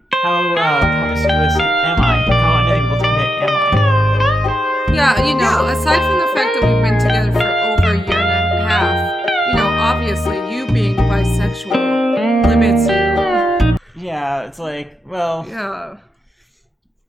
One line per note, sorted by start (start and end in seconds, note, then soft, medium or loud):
0.13 0.55 C5 medium
0.57 1.29 A#4 medium
0.81 1.57 D#2 medium
0.81 1.25 D#4 medium
0.81 1.24 G4 medium
0.81 1.24 A#4 medium
0.81 1.23 D5 medium
1.24 1.54 D#4 soft
1.24 1.54 G4 soft
1.24 1.54 D5 medium
1.29 1.58 G5 medium
1.54 2.27 D#4 medium
1.54 2.27 G4 medium
1.54 2.26 A#4 medium
1.60 2.01 F5 medium
1.97 2.17 A#1 medium
2.03 2.31 D#5 medium
2.27 3.21 A#1 medium
2.27 2.70 D#4 medium
2.27 2.70 G4 medium
2.27 2.70 A#4 soft
2.27 2.69 D5 medium
2.31 3.04 D5 medium
2.70 2.98 D#4 soft
2.70 2.99 G4 soft
2.70 3.00 D5 soft
2.99 3.43 D#4 medium
2.99 3.42 G4 medium
2.99 3.42 A#4 medium
3.04 3.15 D5 medium
3.15 3.46 D#5 medium
3.42 3.72 D#4 soft
3.42 3.71 G4 soft
3.42 3.72 D5 soft
3.48 3.73 D5 medium
3.72 4.47 G#1 medium
3.72 4.15 D#4 medium
3.72 4.15 G4 medium
3.72 4.14 G#4 medium
3.72 4.13 C5 medium
3.77 4.19 C5 medium
4.14 4.43 D#4 soft
4.14 4.44 G#4 soft
4.14 4.44 C5 soft
4.20 4.48 D#5 medium
4.44 5.17 D#4 medium
4.44 5.15 G4 medium
4.44 5.18 G#4 medium
4.44 5.17 C5 medium
4.48 5.88 C5 medium
4.88 5.07 D#2 medium
5.17 6.12 D#2 medium
5.17 5.60 D#4 medium
5.17 5.60 G4 medium
5.17 5.59 G#4 medium
5.17 5.58 C5 medium
5.59 5.89 D#4 soft
5.59 5.89 G#4 medium
5.59 5.89 C5 medium
5.89 6.33 D#4 medium
5.89 6.33 G4 medium
5.89 6.33 G#4 medium
5.89 6.31 C5 medium
5.94 6.32 C5 medium
6.33 6.62 D#4 soft
6.33 6.61 G#4 soft
6.33 6.62 C5 soft
6.37 6.91 A#4 medium
6.61 7.37 A#1 medium
6.61 7.05 F4 medium
6.61 7.05 G#4 medium
6.61 7.05 A#4 medium
6.61 7.04 D#5 medium
6.91 7.10 G#4 medium
7.05 7.33 F4 soft
7.05 7.34 G#4 soft
7.05 7.35 D#5 medium
7.10 7.17 G5 medium
7.34 8.07 F4 medium
7.34 8.07 G#4 medium
7.34 8.07 A#4 medium
7.34 8.09 D#5 medium
7.40 7.82 F5 medium
7.78 7.97 F2 loud
7.83 7.91 D#5 medium
8.07 9.02 F2 medium
8.07 8.51 F4 medium
8.07 8.51 G#4 medium
8.07 8.50 A#4 soft
8.07 8.50 D#5 medium
8.12 8.69 F5 medium
8.51 8.79 F4 soft
8.51 8.80 G#4 soft
8.51 8.80 D#5 soft
8.70 9.28 G5 medium
8.80 9.24 F4 medium
8.80 9.24 G#4 medium
8.80 9.23 A#4 medium
8.80 9.23 D#5 medium
9.24 9.53 F4 soft
9.24 9.53 G#4 soft
9.24 9.53 D#5 soft
9.24 9.56 F5 medium
9.53 10.28 D#2 medium
9.53 9.96 D#4 medium
9.53 9.96 G4 medium
9.53 9.96 A#4 medium
9.57 11.69 D#5 medium
9.97 10.24 D#4 soft
9.97 10.25 A#4 soft
10.25 10.98 D#4 medium
10.25 10.97 G4 medium
10.25 10.97 A#4 medium
10.68 10.88 A#1 medium
10.97 11.45 A#1 medium
10.97 11.41 D#4 medium
10.97 11.41 G4 medium
10.97 11.41 A#4 medium
11.42 11.70 D#4 soft
11.42 11.70 A#4 soft
11.70 12.14 D#4 medium
11.70 12.14 G4 medium
11.70 12.13 A#4 medium
11.70 12.11 D5 medium
11.74 12.17 C4 medium
12.13 12.42 D#4 soft
12.13 12.43 A#4 soft
12.13 12.43 D5 soft
12.17 12.90 A#3 medium
12.43 13.19 D#2 medium
12.43 12.87 D#4 medium
12.43 12.87 G4 medium
12.43 12.86 A#4 medium
12.43 12.84 D5 medium
12.86 13.15 D#4 soft
12.86 13.17 G4 medium
12.86 13.15 A#4 soft
12.86 13.16 D5 soft
13.15 13.77 D#4 medium
13.15 13.35 F#4 medium
13.15 13.77 G4 medium
13.15 13.77 A#4 medium
13.15 13.77 D5 medium
13.35 13.61 F4 medium
13.60 13.77 A#1 loud
13.60 13.69 D#4 medium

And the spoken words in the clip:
how uh, promiscuous am I? How unable to commit am I? Yeah, you know, Yeah. aside from the fact that we've been together for over a year and a half, you know, obviously you being bisexual limits you. Yeah, it's like, well, Yeah.